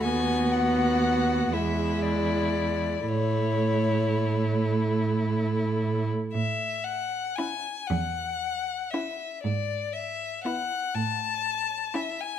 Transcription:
<<
  \new Staff \with { instrumentName = "Violin" } { \time 6/8 \key a \major \tempo 4. = 39 gis''8 fis''4 e''8 d''4 | cis''4. r4. | e''8 fis''8 gis''8 fis''4 e''8 | d''8 e''8 fis''8 a''4 e''16 gis''16 | }
  \new Staff \with { instrumentName = "Violin" } { \time 6/8 \key a \major fis'4. e'4. | e'2. | r4 e'8 r4 e'8 | r4 e'8 r4 e'8 | }
  \new Staff \with { instrumentName = "Viola" } { \time 6/8 \key a \major b4. gis4. | a2. | r4 cis'8 r4 cis'8 | r4 b8 r4 cis'8 | }
  \new Staff \with { instrumentName = "Cello" } { \clef bass \time 6/8 \key a \major dis,4. e,4. | a,2. | a,4. e,4. | gis,4. a,4. | }
>>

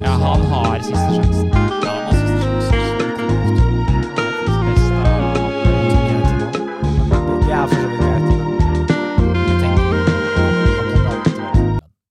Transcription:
<<
  \new Staff \with { instrumentName = "String section" } { \time 4/4 \key f \dorian \tempo 4 = 102 <aes' aes''>2.~ <aes' aes''>8 <bes' bes''>8~ | <bes' bes''>1 | <aes' aes''>1 | <bes' bes''>2.~ <bes' bes''>8 <c'' c'''>8~ |
<c'' c'''>2.~ <c'' c'''>8 <bes' bes''>8 | }
  \new Staff \with { instrumentName = "Clean electric guitar" } { \time 4/4 \key f \dorian r16 <aes bes ees' g'>16 r4 <aes bes ees' g'>16 r8. <aes bes ees' g'>16 r8 <aes bes ees' g'>16 r8 | r8 <aes c' f' bes'>16 r16 <aes c' f' bes'>16 r16 <aes c' f' c''>16 r8. <aes c' f' bes'>16 r8 <aes c' f' bes'>16 r8 | r16 <aes des' f' c''>16 r4 <aes des' f' c''>16 r8. <aes des' f' c''>16 r8 <aes des' f' c''>16 r8 | r8 <g d' f' bes'>16 r16 <g d' f' bes'>16 r16 <g d' f' c''>16 r8. <g d' f' bes'>16 r8 <g d' f' bes'>16 r8 |
r16 <aes ees' g' bes'>16 r4 <aes ees' g' bes'>16 r4 <aes ees' g' bes'>16 r16 <aes ees' g' bes'>16 r8 | }
  \new Staff \with { instrumentName = "Tenor saxophone" } { \time 4/4 \key f \dorian r2 r8 f'16 g'16 ees'8 d'8 | c'8 bes8. bes8 r4 r16 bes'8 g'16 f'16~ | f'8 ees'16 des'2~ des'8 r8. | r2. d'8 bes16 f'16~ |
f'8 g'16 bes'2~ bes'8 r8. | }
  \new Staff \with { instrumentName = "Tine electric piano" } { \time 4/4 \key f \dorian <aes bes ees' aes'>8 r16 <aes bes ees' g'>8 r16 <aes bes ees' aes'>4~ <aes bes ees' aes'>16 r8. <bes c' ees' f'>8~ | <bes c' ees' f'>8 r16 <bes c' ees' f'>8 r16 <bes c' ees' f'>4~ <bes c' ees' f'>16 r4 r16 | r8. <aes c' des' f'>8 r16 <aes des' f' c''>4~ <aes des' f' c''>16 r4 r16 | <g bes d' f'>8 r16 <g bes d' f'>8 r16 <g bes d' f'>4~ <g bes d' f'>16 r8. <aes bes ees' f' g'>8~ |
<aes bes ees' f' g'>8 r16 <aes bes ees' g'>8 r16 <aes bes ees' f'>4~ <aes bes ees' f'>16 r8. <bes c' ees' f'>8 | }
  \new Staff \with { instrumentName = "Fingered electric bass" } { \clef bass \time 4/4 \key f \dorian f,4~ f,16 r16 f,16 f16 f,8 aes,16 r8. aes,,8~ | aes,,4~ aes,,16 r16 aes,,16 aes,16 bes,,8 c,16 r8. a,,8 | bes,,4~ bes,,16 r16 bes,,16 bes,16 bes,8 c,16 r8. d,8 | ees,4~ ees,16 r16 ees,16 ees8. ees,8 r8 f,8 |
f,4~ f,16 r16 f,16 f16 g,8 g,,16 r8. aes,,8 | }
  \new DrumStaff \with { instrumentName = "Drums" } \drummode { \time 4/4 hh8 <hh bd>8 <hh ss>8 hh8 <hh bd>8 <hh bd>16 hh16 <hh ss>8 <hh bd>8 | hh8 <hh bd>8 <hh ss>8 hh8 <hh bd>8 <hh bd>16 hh16 <hh ss>8 hh8 | <hh bd>8 <hh bd>8 <hh ss>8 <hh bd>8 <hh bd>16 hh16 <hh bd>16 hh16 <hh ss>8 hho16 bd16 | <hh bd>8 <hh bd>8 <hh sn>8 hh8 <hh bd>8 <hh bd>16 hh16 <hh sn>8 <hh bd>8 |
hh8 <hh bd>8 <hh sn>16 sn16 hh8 <hh bd>8 <hh bd>16 hh16 <hh sn>8 <hh bd>8 | }
>>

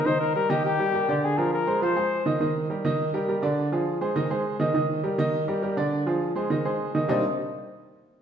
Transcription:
<<
  \new Staff \with { instrumentName = "Flugelhorn" } { \time 4/4 \key ees \major \tempo 4 = 205 c''8 bes'8 bes'8 g'8 g'2 | aes'8 bes'8 bes'4 c''4. r8 | r1 | r1 |
r1 | r1 | r1 | }
  \new Staff \with { instrumentName = "Upright piano" } { \time 4/4 \key ees \major <ees ees' ees''>4 <g g' bes'>8 <ees ees' ees''>4 <g g' bes'>8 <g g' bes'>8 <d d' d''>8~ | <d d' d''>8 <f f' aes'>4 <aes aes' c''>8 <f f' f''>8 <aes aes' c''>4 <ees ees' ees''>8 | <ees ees' ees''>4 <g g' bes'>8 <ees ees' ees''>4 <g g' bes'>8 <g g' bes'>8 <d d' d''>8~ | <d d' d''>8 <f f' aes'>4 <aes aes' c''>8 <ees ees' ees''>8 <aes aes' c''>4 <ees ees' ees''>8 |
<ees ees' ees''>4 <g g' bes'>8 <ees ees' ees''>4 <g g' bes'>8 <g g' bes'>8 <d d' d''>8~ | <d d' d''>8 <f f' aes'>4 <aes aes' c''>8 <ees ees' ees''>8 <aes aes' c''>4 <ees ees' ees''>8 | <c g bes c' d' ees'>8 r2. r8 | }
>>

